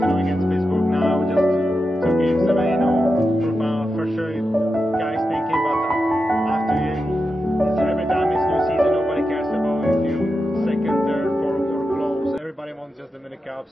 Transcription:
0.02 F#2 F#5
0.39 F#3
0.72 A3
1.02 D4 E5
1.37 F#4 D5
1.69 A4
2.02 E2 B4
2.35 C#5
2.41 G3
2.49 D5
2.58 F#5
2.66 E5
2.72 F#5
2.79 B3 D4 G5
2.87 F#5
2.96 E5
3.05 D5
3.15 A2 C#5
3.55 A3
3.94 E4
4.35 A3
4.54 D5
4.74 A4 E5
4.94 F#5
5.16 E4 G5
5.33 A5
5.53 A4 B5
5.73 C#6
5.90 E4 B5
6.11 A5
6.30 A3 F#5
6.49 G5
6.69 D2 F#5
7.07 F#3
7.44 A3
7.60 D5
7.78 D4 E5
8.09 F#5
8.15 F#4
8.23 G5
8.35 A5
8.42 G5
8.50 A4 E5
8.59 F#5
8.68 E5
8.79 F#4 D5
9.17 D4
9.50 A3
9.83 E2 C#5
10.20 G3
10.54 A3
10.88 C#4 A4
11.24 G4
11.57 C#4
11.90 G4
12.23 C#4

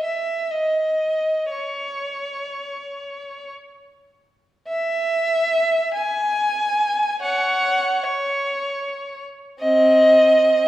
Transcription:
0.04 E5
0.51 D#5
1.51 C#5
4.68 E5
5.94 G#5
7.22 C#5 F#5
8.03 C#5
9.60 C4 D#5

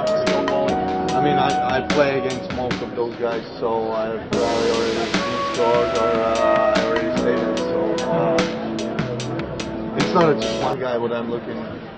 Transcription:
Already playing: G#1 B2 F#3 G#3 B3 D#4 F#4 G#4 D#5
0.07 closed hi-hat
0.27 snare, closed hi-hat
0.48 cross-stick
0.66 D#2 C#3 F#3 C#4 D#4 F#5, kick, closed hi-hat
0.70 A#4
1.09 F#5, closed hi-hat
1.50 closed hi-hat
1.70 D#2, kick
1.90 C#5, snare, closed hi-hat
2.30 closed hi-hat
2.50 D#2, kick
2.71 kick, snare
4.31 C#2 C#3 G#3 B3 C#4 E4, kick, closed hi-hat, downlifter
4.35 A#4
4.42 B4
4.74 closed hi-hat
5.14 C#5, snare, closed hi-hat
5.54 E5, closed hi-hat
5.74 C#2, kick
5.95 closed hi-hat
6.15 C#2, kick
6.35 D#5, closed hi-hat
6.56 C#2, kick
6.75 snare, closed hi-hat
6.96 cross-stick
7.15 B1 B2 F#3 A3 B3 D#4 C#5, kick, closed hi-hat
7.19 A4
7.24 E4
7.57 B4, closed hi-hat
7.98 closed hi-hat
8.38 snare, closed hi-hat
8.79 closed hi-hat
8.99 B2, kick
9.20 closed hi-hat
9.39 B1, kick
9.60 B1, kick, closed hi-hat
10.00 G#4 B4, snare, closed hi-hat
10.21 A4 C#5, cross-stick
10.41 B1 C#5 E5, open hi-hat
10.61 D#5 F#5

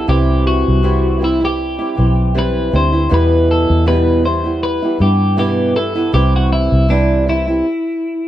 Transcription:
0.08 C2 C3 E3 G3 C4 E4 G4
0.47 F#4
0.68 C2
0.83 C3 E3 G3 C4 E4
1.19 E3 G3 C4 E4
1.24 E4
1.41 G3 C4 E4
1.45 G4
1.79 G3 C4 E4
1.95 B1 E3 G3 C4 E4
2.34 E3 G3 C4 E4
2.39 B4
2.71 D2 E3 G3 C4 E4
2.76 C5
2.92 G3 C4 E4
3.09 E2 B2 E3 G3 B3 E4
3.14 B4
3.51 A4
3.70 E2
3.85 E2 B2 E3 G3 B3 E4 B4
4.23 E3 G3 B3 E4 C5
4.44 E3 G3 B3 E4
4.63 B4
4.82 E3 G3 B3 E4
4.99 G2 E3 G3 B3 E4 G4
5.37 E2 B2 E3 G3 B3 E4 G4
5.74 E3 G3 B3 E4 A4
5.95 E3 G3 B3 E4
6.12 C2 C3 E3 G3 C4 E4 G4
6.36 F#4
6.53 E4
6.72 C2
6.89 C3 E3 G3 C4 D4 E4
7.26 E3 G3 C4 E4
7.47 G3 C4 E4

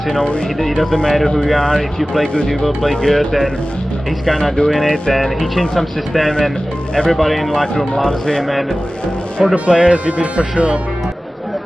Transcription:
Already playing: A#1
0.08 F3 A#3 D4 G#5, high conga, high timbale, long guiro
0.26 C5, high conga, high timbale
0.42 F5, high conga, low timbale, short guiro
0.59 G1 A#5, high conga, short guiro
0.74 F3 B3 D4 B5, high conga, low conga, high timbale, long guiro
0.92 G#5, high conga
1.08 C2 G5, high conga, high timbale, low timbale, short guiro
1.25 F#5, high conga, short guiro
1.42 D#3 G3 C4 F5, high conga, high timbale, long guiro
1.59 high conga
1.74 high conga, high timbale, low timbale, short guiro
1.91 F2, high conga, short guiro
2.08 F3 G#3 C4 G#4 C5 F5 G#5, high conga, high timbale, long guiro
2.25 high conga, high timbale
2.41 A#1 F4 G#4 C5 F5, high conga, low timbale, short guiro
2.58 G4 G5, high timbale, short guiro
2.74 F3 A#3 D4 G#4 G#5, high conga, high timbale, long guiro
2.90 A#4 D5 F5 A#5, high conga, high timbale
3.08 high conga, low timbale, short guiro
3.24 G1, high timbale, short guiro
3.39 F3 B3 D4, high conga, low conga, high timbale, long guiro
3.58 high conga, low conga, high timbale
3.73 C2, high conga, short guiro
3.90 high conga, low timbale, short guiro
4.06 D#3 G3 C4, high conga, high timbale, long guiro
4.24 high conga
4.40 high conga, high timbale, low timbale, short guiro
4.56 F2, high conga, short guiro
4.73 F3 G#3 C4 C5 F5 G#5 C6, high conga, high timbale, long guiro
4.89 high conga, high timbale
5.06 A#1 G#4 C5 F5 G#5, high conga, low timbale, short guiro
5.23 A#4 A#5, high timbale, short guiro
5.39 F3 A#3 D4 C5 C6, high conga, high timbale, long guiro
5.56 D5 F5 A#5 D6, high conga, high timbale
5.72 high conga, low timbale, short guiro
5.89 G1, high conga, short guiro
6.05 F3 B3 D4, high conga, low conga, high timbale, long guiro
6.22 high conga
6.37 C2, high conga, high timbale, low timbale, short guiro
6.55 high conga, short guiro
6.71 G3 C4 D#4 C6, high timbale, long guiro
6.88 D#5, high conga
7.04 G5, high conga, high timbale, low timbale, short guiro
7.21 F2 C6, high conga, short guiro
7.37 G#3 C4 F4 A#5, high conga, high timbale, long guiro
7.54 G#5, high conga, high timbale
7.70 A#1 G5, high conga, low timbale, short guiro
7.87 A#5, high timbale, short guiro
8.04 A#1 D4 F4 A#4, high conga, high timbale, long guiro
8.69 G1 F4 G4 B4, high conga, high timbale, long guiro
9.03 G1 F4 G4 B4, high conga, high timbale, long guiro
9.23 D#4 G4
9.36 C3 D#3 D#4 D#5, high conga
9.54 G4 A#4, high conga
9.70 C4 C5 C6, high conga, low timbale, low agogo
9.86 F2 D#3 G#4 C5, high conga
10.03 F4 F5 F6, high conga, low agogo
10.19 F3 C4 G#4 C5 C6, high conga, low agogo
10.36 A#1, high conga, low timbale
10.52 F4 A#4 F5 F6, high conga, low agogo
10.69 high conga, low agogo
10.85 G3 D#4 F4 G4 D5 D6, high conga
11.03 high conga, low timbale, low agogo

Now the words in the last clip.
You know, he, he doesn't matter who you are. If you play good, you will play good, and he's kind of doing it, and he changed some system, and everybody in the locker room loves him. And for the players, we've been for sure